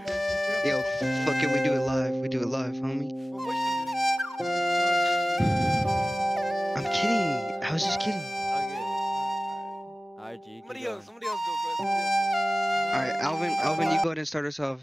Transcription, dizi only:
0.05 1.04 D5 medium
1.03 2.00 C5 medium
3.38 3.47 C6 medium
3.45 3.86 A#5 medium
3.86 3.95 A#5 medium
3.93 4.18 G5 medium
4.19 4.23 G6 soft
4.23 4.29 D6 soft
4.23 4.26 F6 soft
4.29 4.36 A#5 medium
4.29 4.32 C6 soft
4.37 4.43 G5 soft
4.41 5.40 F5 medium
5.38 5.86 G5 medium
5.86 6.38 G5 medium
6.37 6.44 D5 medium
6.43 6.52 C5 medium
6.51 6.78 D5 medium
6.78 6.86 G5 medium
6.85 7.56 F5 medium
7.82 7.91 G5 medium
7.89 7.99 F5 medium
7.97 8.83 G5 medium
8.81 9.80 A#5 medium
11.24 11.34 C6 medium
11.33 11.85 A#5 medium
11.83 12.35 G5 medium
12.33 13.25 F5 medium
13.23 13.35 A#5 medium
13.33 13.80 G5 medium
13.81 13.87 G5 medium
13.86 13.96 F5 medium
13.94 14.04 G5 medium

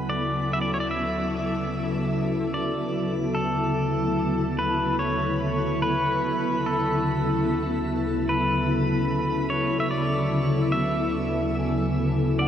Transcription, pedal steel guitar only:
0.10 0.51 D5 medium
0.53 0.61 E5 medium
0.61 0.70 D5 medium
0.74 0.80 C#5 medium
0.80 0.89 D5 medium
0.91 2.54 E5 loud
2.54 3.12 D5 medium
3.35 4.62 A4 medium
4.59 4.99 B4 medium
4.99 5.82 C#5 medium
5.82 6.66 B4 medium
6.66 7.83 A4 medium
8.29 9.53 B4 medium
9.50 9.80 C#5 medium
9.80 9.88 E5 medium
9.91 10.72 D5 medium
10.72 12.39 E5 loud
12.39 12.48 D5 medium

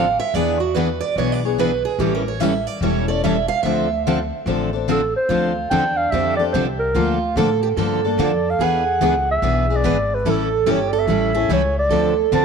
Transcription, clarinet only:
4.91 5.14 A4 medium
5.16 5.54 C5 loud
5.70 5.98 G5 loud
5.97 6.12 F5 medium
6.11 6.36 E5 loud
6.37 6.44 D5 medium
6.53 6.65 C5 medium
6.79 7.18 A#4 medium
8.23 8.52 D5 medium
8.50 8.65 F5 medium
8.63 9.29 F#5 medium
9.31 9.77 E5 loud
9.76 10.16 D5 medium
10.14 10.32 B4 medium
10.30 10.73 A4 medium
10.71 10.91 C#5 medium
10.89 11.01 D5 medium
10.99 11.52 E5 loud
11.53 11.76 C#5 medium
11.79 12.16 D5 medium
12.34 12.45 A5 medium

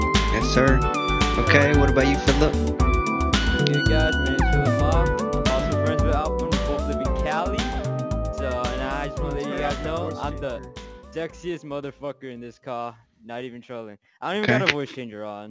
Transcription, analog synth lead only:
0.00 0.43 C6 loud
0.41 0.69 D#6 loud
0.68 0.94 E6 loud
0.94 1.63 D6 loud
1.61 2.14 G6 loud
2.80 3.30 D6 loud
3.33 3.71 F#6 loud
3.74 4.35 F#6 loud
4.40 4.64 F#5 loud
4.66 4.91 D5 medium
4.93 5.21 B4 loud
5.19 5.45 D5 medium
5.46 5.70 E5 loud
5.72 6.27 D5 loud
6.25 6.54 B4 medium
6.52 6.80 D5 loud
6.79 7.07 E5 loud
7.05 7.33 C5 loud
7.31 7.59 D#5 loud
7.58 7.79 G5 loud
7.78 7.86 D5 medium
7.84 8.37 D#5 loud
8.37 8.65 D#5 medium
8.64 8.91 D5 loud
8.90 9.18 D#5 loud
9.16 9.42 B4 loud
9.43 9.68 D5 loud
9.69 9.98 E5 loud
9.96 10.51 D5 loud
10.49 10.75 B4 medium
10.76 11.01 B4 medium
11.02 11.31 D5 medium
11.29 11.57 B4 loud
11.56 12.11 C5 loud
12.09 12.22 D5 medium
12.23 13.11 D#5 medium

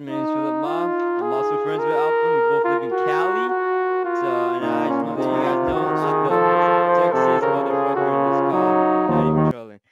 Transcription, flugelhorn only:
0.09 0.67 D#4 medium
0.66 1.23 F4 medium
1.22 1.80 G#4 medium
1.79 2.64 A#4 medium
2.64 2.77 F4 medium
2.92 3.48 F#4 medium
3.49 4.04 F#4 medium
4.05 4.59 F4 medium
4.60 4.88 D#4 medium
4.89 5.01 C#4 medium
5.17 5.46 D#4 medium
5.45 5.75 F4 medium
5.73 6.01 F#4 medium
6.02 6.29 G#4 medium
6.30 6.56 A4 medium
6.57 6.84 A4 medium
6.85 7.14 C5 medium
7.13 7.41 A4 medium
7.41 7.54 A#4 medium
7.68 7.95 G#4 medium
7.96 8.09 F#4 medium
8.24 8.54 F4 medium
8.52 9.36 D#4 medium

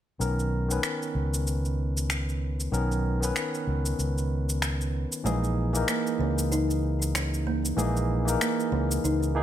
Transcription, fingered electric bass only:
0.20 0.78 B1 medium
1.15 2.67 C#2 medium
2.72 3.30 B1 medium
3.67 3.92 C#2 medium
3.99 5.04 C#2 medium
5.25 5.83 A#1 medium
6.19 7.72 C#2 medium
7.77 8.35 A#1 medium
8.72 8.97 C#2 medium
9.04 9.42 C#2 medium

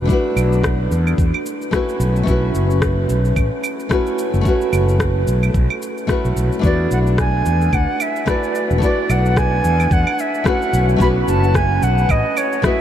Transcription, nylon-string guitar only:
0.05 1.68 A3 medium
0.05 1.69 D4 medium
0.09 1.70 E4 medium
0.09 1.71 F#4 medium
0.09 1.72 B4 medium
1.71 2.22 A3 medium
1.71 2.24 C#4 medium
1.71 2.25 E4 medium
1.71 2.25 F#4 medium
1.71 2.26 B4 medium
2.23 3.86 A3 medium
2.23 3.87 C#4 medium
2.27 3.88 E4 medium
2.27 3.89 F#4 medium
2.27 3.90 B4 medium
3.89 4.40 A3 medium
3.89 4.42 C#4 medium
3.89 4.43 E4 medium
3.89 4.43 F#4 medium
3.89 4.44 B4 medium
4.41 6.04 A3 medium
4.41 6.05 C#4 medium
4.41 6.06 E4 medium
4.47 6.07 F#4 medium
4.47 6.08 B4 medium
6.07 6.58 A3 medium
6.07 6.60 C#4 medium
6.07 6.61 E4 medium
6.07 6.61 F#4 medium
6.07 6.62 B4 medium
6.59 8.22 A3 medium
6.59 8.23 D4 medium
6.59 8.24 E4 medium
6.65 8.25 F#4 medium
6.65 8.26 B4 medium
8.26 8.77 A3 medium
8.26 8.79 D4 medium
8.26 8.79 E4 medium
8.26 8.80 F#4 medium
8.26 8.80 B4 medium
8.78 10.41 A3 medium
8.78 10.42 D4 medium
8.78 10.43 E4 medium
8.84 10.44 F#4 medium
8.84 10.45 B4 medium
10.44 10.95 A3 medium
10.44 10.97 C#4 medium
10.44 10.97 E4 medium
10.44 10.98 F#4 medium
10.48 10.99 B4 medium
10.96 12.59 A3 medium
10.96 12.60 C#4 medium
10.96 12.61 E4 medium
11.02 12.62 F#4 medium
11.02 12.63 B4 loud
12.62 12.80 A3 medium
12.62 12.80 C#4 medium
12.62 12.80 E4 medium
12.62 12.80 F#4 medium
12.62 12.80 B4 medium

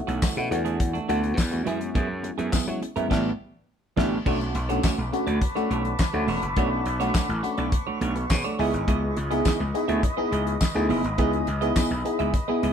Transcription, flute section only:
4.27 8.55 B4 medium
4.27 8.55 A5 medium
4.27 10.86 C#6 medium
4.27 8.55 D6 medium
8.59 12.72 B4 medium
8.59 12.72 D#5 medium
8.59 12.72 D#6 medium
10.91 12.72 B5 medium

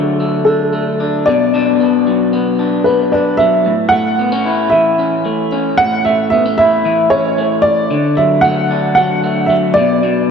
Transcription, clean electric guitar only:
0.00 1.27 D3 medium
0.00 2.07 F#3 medium
0.00 0.19 A3 medium
0.00 0.46 D4 medium
0.20 0.72 A3 medium
0.47 1.00 D4 medium
0.73 1.32 A3 medium
1.00 1.54 D4 medium
1.27 1.53 B2 medium
1.54 3.66 B2 medium
1.54 2.58 D4 medium
1.80 2.32 B3 medium
2.07 3.39 F#3 medium
2.33 2.85 B3 medium
2.59 3.12 D4 medium
2.86 3.71 B3 medium
3.13 3.71 D4 medium
3.40 3.72 F#3 medium
3.66 5.78 A2 medium
3.92 5.25 A3 medium
4.19 4.32 B3 medium
4.32 4.98 C#4 soft
4.45 6.58 E4 medium
4.72 6.84 E3 medium
4.99 5.51 C#4 medium
5.25 6.05 A3 medium
5.52 6.32 C#4 medium
5.79 7.91 A2 medium
6.06 7.38 A3 medium
6.32 6.46 B3 medium
6.46 7.11 C#4 soft
6.59 7.97 E4 medium
6.85 7.90 E3 medium
7.12 7.65 C#4 medium
7.38 7.97 A3 medium
7.91 9.77 D3 medium
8.17 8.97 F#3 medium
8.44 9.22 A3 medium
8.71 10.30 D4 medium
8.97 9.50 F#3 medium
9.24 9.82 A3 medium
9.50 10.30 F#3 medium
9.77 10.02 B2 medium
10.03 10.30 B2 medium

